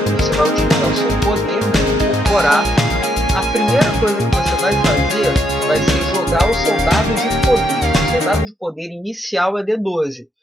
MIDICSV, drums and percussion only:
0, 0, Header, 1, 2, 480
1, 0, Start_track
1, 0, Tempo, 517241
1, 177, Time_signature, 4, 2, 24, 8
1, 7842, End_track
2, 0, Start_track
2, 0, Title_t, "Drums"
2, 60, Note_on_c, 9, 42, 58
2, 153, Note_off_c, 9, 42, 0
2, 177, Note_on_c, 9, 42, 88
2, 179, Note_on_c, 9, 36, 119
2, 270, Note_off_c, 9, 42, 0
2, 272, Note_off_c, 9, 36, 0
2, 296, Note_on_c, 9, 38, 36
2, 298, Note_on_c, 9, 42, 56
2, 389, Note_off_c, 9, 38, 0
2, 391, Note_off_c, 9, 42, 0
2, 420, Note_on_c, 9, 42, 85
2, 512, Note_off_c, 9, 42, 0
2, 539, Note_on_c, 9, 42, 59
2, 632, Note_off_c, 9, 42, 0
2, 652, Note_on_c, 9, 42, 90
2, 658, Note_on_c, 9, 38, 124
2, 745, Note_off_c, 9, 42, 0
2, 751, Note_off_c, 9, 38, 0
2, 780, Note_on_c, 9, 42, 60
2, 873, Note_off_c, 9, 42, 0
2, 893, Note_on_c, 9, 42, 81
2, 986, Note_off_c, 9, 42, 0
2, 1019, Note_on_c, 9, 42, 58
2, 1112, Note_off_c, 9, 42, 0
2, 1132, Note_on_c, 9, 42, 106
2, 1137, Note_on_c, 9, 36, 117
2, 1224, Note_off_c, 9, 42, 0
2, 1229, Note_off_c, 9, 36, 0
2, 1262, Note_on_c, 9, 42, 61
2, 1355, Note_off_c, 9, 42, 0
2, 1498, Note_on_c, 9, 42, 54
2, 1591, Note_off_c, 9, 42, 0
2, 1615, Note_on_c, 9, 42, 94
2, 1619, Note_on_c, 9, 38, 116
2, 1708, Note_off_c, 9, 42, 0
2, 1711, Note_off_c, 9, 38, 0
2, 1734, Note_on_c, 9, 42, 51
2, 1827, Note_off_c, 9, 42, 0
2, 1852, Note_on_c, 9, 42, 77
2, 1861, Note_on_c, 9, 36, 67
2, 1945, Note_off_c, 9, 42, 0
2, 1954, Note_off_c, 9, 36, 0
2, 1982, Note_on_c, 9, 42, 51
2, 2075, Note_off_c, 9, 42, 0
2, 2096, Note_on_c, 9, 36, 112
2, 2097, Note_on_c, 9, 82, 52
2, 2100, Note_on_c, 9, 42, 97
2, 2101, Note_on_c, 9, 49, 104
2, 2188, Note_off_c, 9, 36, 0
2, 2190, Note_off_c, 9, 82, 0
2, 2193, Note_off_c, 9, 42, 0
2, 2194, Note_off_c, 9, 49, 0
2, 2217, Note_on_c, 9, 42, 58
2, 2219, Note_on_c, 9, 82, 46
2, 2310, Note_off_c, 9, 42, 0
2, 2312, Note_off_c, 9, 82, 0
2, 2335, Note_on_c, 9, 82, 79
2, 2338, Note_on_c, 9, 42, 84
2, 2427, Note_off_c, 9, 82, 0
2, 2431, Note_off_c, 9, 42, 0
2, 2457, Note_on_c, 9, 82, 46
2, 2461, Note_on_c, 9, 42, 59
2, 2550, Note_off_c, 9, 82, 0
2, 2553, Note_off_c, 9, 42, 0
2, 2577, Note_on_c, 9, 38, 117
2, 2582, Note_on_c, 9, 42, 101
2, 2583, Note_on_c, 9, 82, 57
2, 2669, Note_off_c, 9, 38, 0
2, 2674, Note_off_c, 9, 42, 0
2, 2676, Note_off_c, 9, 82, 0
2, 2693, Note_on_c, 9, 42, 60
2, 2786, Note_off_c, 9, 42, 0
2, 2815, Note_on_c, 9, 42, 76
2, 2817, Note_on_c, 9, 82, 77
2, 2908, Note_off_c, 9, 42, 0
2, 2909, Note_off_c, 9, 82, 0
2, 2936, Note_on_c, 9, 42, 65
2, 2936, Note_on_c, 9, 82, 49
2, 3029, Note_off_c, 9, 42, 0
2, 3029, Note_off_c, 9, 82, 0
2, 3055, Note_on_c, 9, 42, 97
2, 3055, Note_on_c, 9, 82, 58
2, 3060, Note_on_c, 9, 36, 123
2, 3148, Note_off_c, 9, 42, 0
2, 3148, Note_off_c, 9, 82, 0
2, 3153, Note_off_c, 9, 36, 0
2, 3175, Note_on_c, 9, 82, 47
2, 3177, Note_on_c, 9, 42, 59
2, 3268, Note_off_c, 9, 82, 0
2, 3270, Note_off_c, 9, 42, 0
2, 3301, Note_on_c, 9, 82, 83
2, 3394, Note_off_c, 9, 82, 0
2, 3416, Note_on_c, 9, 42, 62
2, 3421, Note_on_c, 9, 82, 49
2, 3509, Note_off_c, 9, 42, 0
2, 3513, Note_off_c, 9, 82, 0
2, 3537, Note_on_c, 9, 82, 62
2, 3538, Note_on_c, 9, 42, 101
2, 3539, Note_on_c, 9, 38, 114
2, 3629, Note_off_c, 9, 82, 0
2, 3631, Note_off_c, 9, 42, 0
2, 3632, Note_off_c, 9, 38, 0
2, 3653, Note_on_c, 9, 42, 54
2, 3654, Note_on_c, 9, 82, 45
2, 3746, Note_off_c, 9, 42, 0
2, 3747, Note_off_c, 9, 82, 0
2, 3782, Note_on_c, 9, 42, 83
2, 3782, Note_on_c, 9, 82, 78
2, 3875, Note_off_c, 9, 42, 0
2, 3875, Note_off_c, 9, 82, 0
2, 3896, Note_on_c, 9, 82, 49
2, 3900, Note_on_c, 9, 42, 52
2, 3988, Note_off_c, 9, 82, 0
2, 3993, Note_off_c, 9, 42, 0
2, 4015, Note_on_c, 9, 36, 127
2, 4021, Note_on_c, 9, 42, 110
2, 4022, Note_on_c, 9, 82, 59
2, 4108, Note_off_c, 9, 36, 0
2, 4114, Note_off_c, 9, 42, 0
2, 4115, Note_off_c, 9, 82, 0
2, 4136, Note_on_c, 9, 38, 37
2, 4138, Note_on_c, 9, 82, 52
2, 4139, Note_on_c, 9, 42, 60
2, 4228, Note_off_c, 9, 38, 0
2, 4231, Note_off_c, 9, 82, 0
2, 4232, Note_off_c, 9, 42, 0
2, 4256, Note_on_c, 9, 42, 75
2, 4259, Note_on_c, 9, 82, 85
2, 4349, Note_off_c, 9, 42, 0
2, 4351, Note_off_c, 9, 82, 0
2, 4375, Note_on_c, 9, 42, 56
2, 4375, Note_on_c, 9, 82, 49
2, 4467, Note_off_c, 9, 82, 0
2, 4468, Note_off_c, 9, 42, 0
2, 4495, Note_on_c, 9, 38, 112
2, 4497, Note_on_c, 9, 42, 104
2, 4497, Note_on_c, 9, 82, 52
2, 4587, Note_off_c, 9, 38, 0
2, 4590, Note_off_c, 9, 42, 0
2, 4590, Note_off_c, 9, 82, 0
2, 4612, Note_on_c, 9, 42, 59
2, 4705, Note_off_c, 9, 42, 0
2, 4734, Note_on_c, 9, 82, 79
2, 4738, Note_on_c, 9, 42, 76
2, 4827, Note_off_c, 9, 82, 0
2, 4831, Note_off_c, 9, 42, 0
2, 4858, Note_on_c, 9, 42, 61
2, 4860, Note_on_c, 9, 82, 51
2, 4950, Note_off_c, 9, 42, 0
2, 4953, Note_off_c, 9, 82, 0
2, 4973, Note_on_c, 9, 36, 127
2, 4977, Note_on_c, 9, 82, 57
2, 4984, Note_on_c, 9, 42, 98
2, 5065, Note_off_c, 9, 36, 0
2, 5070, Note_off_c, 9, 82, 0
2, 5077, Note_off_c, 9, 42, 0
2, 5098, Note_on_c, 9, 42, 56
2, 5101, Note_on_c, 9, 82, 46
2, 5190, Note_off_c, 9, 42, 0
2, 5194, Note_off_c, 9, 82, 0
2, 5212, Note_on_c, 9, 82, 75
2, 5305, Note_off_c, 9, 82, 0
2, 5336, Note_on_c, 9, 82, 45
2, 5339, Note_on_c, 9, 42, 58
2, 5429, Note_off_c, 9, 82, 0
2, 5432, Note_off_c, 9, 42, 0
2, 5455, Note_on_c, 9, 38, 120
2, 5457, Note_on_c, 9, 42, 110
2, 5462, Note_on_c, 9, 82, 59
2, 5548, Note_off_c, 9, 38, 0
2, 5549, Note_off_c, 9, 42, 0
2, 5555, Note_off_c, 9, 82, 0
2, 5575, Note_on_c, 9, 82, 47
2, 5578, Note_on_c, 9, 42, 62
2, 5668, Note_off_c, 9, 82, 0
2, 5671, Note_off_c, 9, 42, 0
2, 5699, Note_on_c, 9, 42, 74
2, 5705, Note_on_c, 9, 82, 85
2, 5792, Note_off_c, 9, 42, 0
2, 5797, Note_off_c, 9, 82, 0
2, 5819, Note_on_c, 9, 42, 55
2, 5821, Note_on_c, 9, 82, 53
2, 5912, Note_off_c, 9, 42, 0
2, 5914, Note_off_c, 9, 82, 0
2, 5935, Note_on_c, 9, 82, 55
2, 5937, Note_on_c, 9, 42, 98
2, 5947, Note_on_c, 9, 36, 127
2, 6027, Note_off_c, 9, 82, 0
2, 6030, Note_off_c, 9, 42, 0
2, 6040, Note_off_c, 9, 36, 0
2, 6052, Note_on_c, 9, 82, 52
2, 6060, Note_on_c, 9, 42, 65
2, 6145, Note_off_c, 9, 82, 0
2, 6153, Note_off_c, 9, 42, 0
2, 6171, Note_on_c, 9, 82, 76
2, 6179, Note_on_c, 9, 42, 73
2, 6263, Note_off_c, 9, 82, 0
2, 6272, Note_off_c, 9, 42, 0
2, 6299, Note_on_c, 9, 42, 51
2, 6302, Note_on_c, 9, 82, 53
2, 6391, Note_off_c, 9, 42, 0
2, 6394, Note_off_c, 9, 82, 0
2, 6410, Note_on_c, 9, 42, 99
2, 6414, Note_on_c, 9, 82, 49
2, 6421, Note_on_c, 9, 38, 113
2, 6503, Note_off_c, 9, 42, 0
2, 6507, Note_off_c, 9, 82, 0
2, 6513, Note_off_c, 9, 38, 0
2, 6531, Note_on_c, 9, 42, 63
2, 6624, Note_off_c, 9, 42, 0
2, 6651, Note_on_c, 9, 82, 80
2, 6664, Note_on_c, 9, 42, 83
2, 6743, Note_off_c, 9, 82, 0
2, 6757, Note_off_c, 9, 42, 0
2, 6777, Note_on_c, 9, 82, 47
2, 6784, Note_on_c, 9, 42, 61
2, 6870, Note_off_c, 9, 82, 0
2, 6877, Note_off_c, 9, 42, 0
2, 6892, Note_on_c, 9, 82, 57
2, 6897, Note_on_c, 9, 42, 109
2, 6901, Note_on_c, 9, 36, 127
2, 6985, Note_off_c, 9, 82, 0
2, 6990, Note_off_c, 9, 42, 0
2, 6994, Note_off_c, 9, 36, 0
2, 7014, Note_on_c, 9, 82, 44
2, 7020, Note_on_c, 9, 42, 54
2, 7107, Note_off_c, 9, 82, 0
2, 7113, Note_off_c, 9, 42, 0
2, 7142, Note_on_c, 9, 82, 74
2, 7235, Note_off_c, 9, 82, 0
2, 7253, Note_on_c, 9, 82, 45
2, 7258, Note_on_c, 9, 42, 60
2, 7345, Note_off_c, 9, 82, 0
2, 7351, Note_off_c, 9, 42, 0
2, 7369, Note_on_c, 9, 82, 54
2, 7375, Note_on_c, 9, 38, 122
2, 7378, Note_on_c, 9, 42, 112
2, 7462, Note_off_c, 9, 82, 0
2, 7467, Note_off_c, 9, 38, 0
2, 7471, Note_off_c, 9, 42, 0
2, 7497, Note_on_c, 9, 42, 53
2, 7499, Note_on_c, 9, 82, 42
2, 7589, Note_off_c, 9, 42, 0
2, 7592, Note_off_c, 9, 82, 0
2, 7614, Note_on_c, 9, 82, 75
2, 7623, Note_on_c, 9, 42, 83
2, 7707, Note_off_c, 9, 82, 0
2, 7715, Note_off_c, 9, 42, 0
2, 7729, Note_on_c, 9, 82, 50
2, 7741, Note_on_c, 9, 42, 60
2, 7822, Note_off_c, 9, 82, 0
2, 7833, Note_off_c, 9, 42, 0
2, 7842, End_track
0, 0, End_of_file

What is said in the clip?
Você vai utilizar o seu poder né, de incorporar. A primeira coisa que você vai fazer vai ser jogar o seu dado de poder. O seu dado de poder inicial é D12.